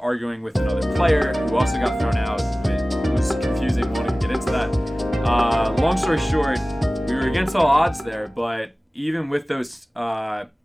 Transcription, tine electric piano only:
0.55 0.76 G3 medium
0.55 0.77 C4 medium
0.55 0.77 D4 medium
0.55 0.77 D#4 medium
0.55 0.78 A#4 medium
0.81 1.65 G3 medium
0.81 1.66 A#3 medium
0.81 1.65 C4 medium
0.81 1.66 D#4 medium
0.81 0.89 F#4 medium
0.90 1.69 G4 medium
2.64 2.85 G3 medium
2.64 2.85 C4 medium
2.64 2.86 D4 medium
2.64 2.86 D#4 medium
2.64 2.86 F4 medium
2.90 3.74 G3 medium
2.90 3.74 C4 medium
2.90 3.74 D4 medium
2.90 3.75 D#4 medium
2.90 3.75 F4 medium
4.21 4.70 C6 medium
4.46 4.89 G#3 medium
4.46 4.54 A#3 medium
4.46 4.89 D#4 medium
4.46 4.90 G4 medium
4.46 4.90 A#4 loud
4.53 4.92 C4 medium
4.99 5.83 G#3 loud
4.99 5.83 C4 medium
4.99 5.83 D#4 medium
4.99 5.83 G4 medium
4.99 5.84 C5 loud
6.81 7.03 G#3 medium
6.81 7.03 C4 medium
6.81 7.03 D#4 medium
6.81 7.03 G4 medium
6.81 7.04 A#4 medium
7.07 7.91 G#3 medium
7.07 7.91 C4 medium
7.07 7.92 D#4 medium
7.07 7.92 G4 medium
7.07 7.92 A#4 medium

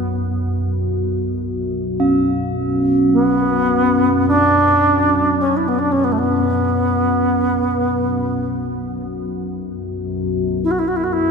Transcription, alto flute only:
0.00 0.26 B3 medium
3.12 4.28 B3 medium
4.28 5.36 D4 loud
5.40 5.58 C#4 medium
5.56 5.69 E4 medium
5.68 5.80 B3 medium
5.79 5.93 D4 medium
5.92 6.05 C#4 medium
6.04 6.13 B3 medium
6.12 6.20 A3 medium
6.18 9.05 B3 medium
10.64 10.72 E4 medium
10.71 10.80 F#4 medium
10.79 10.89 E4 medium
10.88 10.98 F#4 medium
10.96 11.05 E4 medium
11.03 11.14 F#4 medium
11.12 11.31 E4 medium

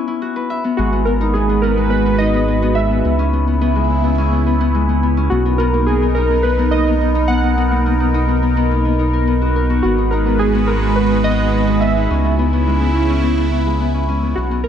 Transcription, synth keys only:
0.77 1.07 F#4 medium
1.05 1.35 A#4 medium
1.33 1.63 G#4 medium
1.62 1.92 A#4 medium
1.90 2.20 B4 loud
2.18 2.77 D#5 loud
2.75 3.28 E5 loud
5.30 5.60 F#4 medium
5.58 5.85 A#4 medium
5.86 6.16 G#4 loud
6.15 6.42 A#4 medium
6.43 6.73 B4 loud
6.71 7.30 D#5 loud
7.28 7.81 F#5 loud
9.83 10.12 F#4 medium
10.11 10.38 A#4 medium
10.39 10.69 G#4 loud
10.67 10.97 A#4 medium
10.96 11.26 B4 loud
11.24 11.83 D#5 loud
11.81 12.34 E5 loud
14.35 14.62 F#4 loud
14.64 14.68 A#4 loud

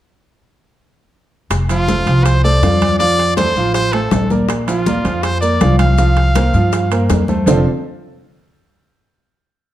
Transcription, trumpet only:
1.70 2.26 F4 medium
2.25 2.44 C5 loud
2.44 2.96 D5 medium
2.99 3.34 D5 loud
3.37 3.72 C5 medium
3.75 3.94 C5 loud
3.93 4.30 A4 medium
4.68 5.25 F4 medium
5.24 5.40 C5 medium
5.41 5.76 D5 medium
5.79 7.06 F5 medium

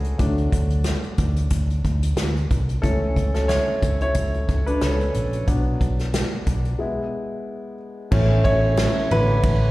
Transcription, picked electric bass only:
0.00 0.14 C#2 medium
0.19 0.46 D2 medium
0.53 0.95 D2 medium
1.18 1.45 D2 medium
1.51 1.78 D2 medium
1.85 2.12 D2 medium
2.16 2.44 D2 medium
2.51 2.78 C2 medium
2.83 3.10 C#2 medium
3.16 3.59 C#2 medium
3.82 4.09 C#2 medium
4.15 4.42 C#2 medium
4.49 4.76 C#2 medium
4.82 5.09 C#2 medium
5.16 5.42 A#1 medium
5.48 5.75 B1 medium
5.81 6.23 B1 medium
6.47 6.74 B1 medium
8.12 8.39 A1 medium
8.45 8.87 A1 loud
9.11 9.38 A1 medium
9.44 9.70 A1 medium

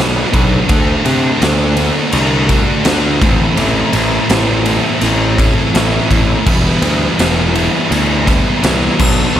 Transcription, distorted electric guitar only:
0.00 0.31 B2 medium
0.00 0.32 F#3 medium
0.00 0.32 B3 medium
0.00 0.33 D4 medium
0.00 0.33 F#4 loud
0.33 0.67 B2 medium
0.33 0.67 F#3 loud
0.33 0.67 B3 medium
0.33 0.67 D4 loud
0.33 0.67 F#4 loud
0.68 1.03 D3 medium
0.68 1.04 A3 loud
0.68 1.04 D4 loud
0.68 1.04 F#4 loud
1.04 1.39 D3 medium
1.04 1.40 A3 medium
1.04 1.39 D4 loud
1.04 1.40 F#4 medium
1.40 1.76 D3 medium
1.40 1.77 A3 loud
1.40 1.77 D4 loud
1.40 1.77 F#4 loud
1.77 2.12 D3 medium
1.77 2.12 A3 loud
1.77 2.13 D4 loud
1.77 2.13 F#4 loud
2.13 2.48 D3 loud
2.13 2.49 A3 loud
2.13 2.50 D4 medium
2.13 2.50 F#4 loud
2.50 2.84 D3 medium
2.50 2.84 A3 loud
2.50 2.85 D4 loud
2.50 2.85 F#4 loud
2.85 3.19 D3 medium
2.85 3.19 A3 medium
2.85 3.20 D4 loud
2.85 3.20 F#4 loud
3.21 3.56 A2 loud
3.21 3.57 E3 loud
3.21 3.57 A3 loud
3.21 3.57 C4 loud
3.21 3.58 E4 loud
3.57 3.92 A2 medium
3.57 3.94 E3 loud
3.57 3.93 A3 loud
3.57 3.94 C4 loud
3.57 3.94 E4 loud
3.94 4.29 A2 medium
3.94 4.30 E3 medium
3.94 4.29 A3 medium
3.94 4.30 C4 loud
3.94 4.31 E4 loud
4.30 4.65 A2 medium
4.30 4.66 E3 medium
4.30 4.66 A3 medium
4.30 4.66 C4 loud
4.30 4.66 E4 loud
4.66 5.01 A2 medium
4.66 5.02 E3 medium
4.66 5.02 A3 loud
4.66 5.02 C4 loud
4.66 5.02 E4 loud
5.02 5.37 A2 medium
5.02 5.37 E3 loud
5.02 5.37 A3 loud
5.02 5.38 C4 loud
5.02 5.38 E4 loud
5.38 5.73 A2 loud
5.38 5.73 E3 medium
5.38 5.74 A3 loud
5.38 5.74 C4 loud
5.38 5.74 E4 loud
5.74 6.10 A2 medium
5.74 6.10 E3 medium
5.74 6.10 A3 loud
5.74 6.11 C4 loud
5.74 6.11 E4 loud
6.11 6.45 A2 medium
6.11 6.45 E3 medium
6.11 6.45 A3 loud
6.11 6.45 C4 loud
6.11 6.45 E4 loud
6.47 6.82 E3 loud
6.47 6.83 G3 loud
6.47 6.83 B3 loud
6.47 6.83 E4 loud
6.83 7.18 E3 medium
6.83 7.18 G3 medium
6.83 7.19 B3 loud
6.83 7.19 E4 medium
7.19 7.54 E3 medium
7.19 7.54 G3 medium
7.19 7.55 B3 loud
7.19 7.55 E4 loud
7.55 7.89 E3 medium
7.55 7.90 G3 medium
7.55 7.90 B3 medium
7.55 7.90 E4 loud
7.90 8.26 E3 medium
7.90 8.26 G3 medium
7.90 8.26 B3 loud
7.90 8.27 E4 loud
8.27 8.61 E3 medium
8.27 8.61 G3 loud
8.27 8.61 B3 loud
8.27 8.62 E4 loud
8.62 8.97 E3 medium
8.62 8.97 G3 loud
8.62 8.97 B3 loud
8.62 8.97 E4 loud
8.99 9.34 B2 medium
8.99 9.35 F#3 loud
8.99 9.35 B3 loud
8.99 9.36 D4 loud
9.35 9.39 B2 loud
9.35 9.39 F#3 loud
9.35 9.39 B3 loud

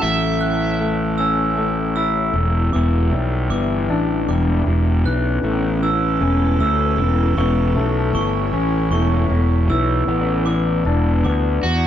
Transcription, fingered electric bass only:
0.03 2.31 A1 medium
2.33 2.71 E1 medium
2.74 3.11 E1 medium
3.11 3.48 B1 medium
3.50 3.87 G1 medium
3.89 4.26 A1 medium
4.28 4.65 E1 medium
4.66 5.03 E1 medium
5.05 5.42 B1 medium
5.43 6.17 A1 medium
6.21 6.58 E1 medium
6.59 6.97 D2 medium
6.97 7.35 E1 medium
7.37 7.74 E1 medium
7.75 8.13 B1 medium
8.13 8.51 G1 medium
8.53 8.90 A1 medium
8.91 9.28 E1 medium
9.30 9.67 E1 medium
9.69 10.06 B1 medium
10.07 10.82 A1 medium
10.85 11.22 E1 medium
11.25 11.62 D2 medium
11.63 11.87 E2 soft

